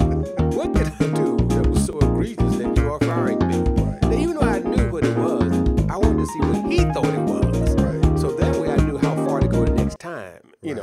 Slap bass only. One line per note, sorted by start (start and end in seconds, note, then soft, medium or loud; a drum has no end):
0.00 0.21 D#2 medium
0.39 0.49 D#2 medium
0.64 muted slap bass stroke soft
0.76 0.87 D#3 loud
1.00 1.21 D#3 medium
1.38 1.60 A#1 medium
1.76 1.87 C#2 medium
1.90 muted slap bass stroke soft
2.01 2.22 A#1 medium
2.40 2.49 A#1 medium
2.66 muted slap bass stroke soft
2.77 2.88 A#2 medium
3.01 3.22 A#2 medium
3.40 3.61 F2 medium
3.77 3.88 G#1 medium
3.91 muted slap bass stroke soft
4.03 4.23 A#1 loud
4.42 4.51 A#1 medium
4.67 muted slap bass stroke soft
4.78 4.89 A#2 medium
5.02 5.23 A#2 medium
5.40 5.61 F2 medium
5.78 5.89 G#1 medium
6.03 6.23 D#2 medium
6.42 6.51 D#2 medium
6.67 muted slap bass stroke soft
6.79 6.89 D#3 medium
7.03 7.24 D#3 medium
7.42 7.62 A#1 medium
7.78 7.89 C#2 medium
7.93 muted slap bass stroke soft
8.03 8.23 D#2 medium
8.41 8.51 D#2 medium
8.67 muted slap bass stroke soft
8.78 8.89 D#3 loud
9.03 9.23 D#3 medium
9.41 9.62 A#1 medium
9.78 9.89 C#2 medium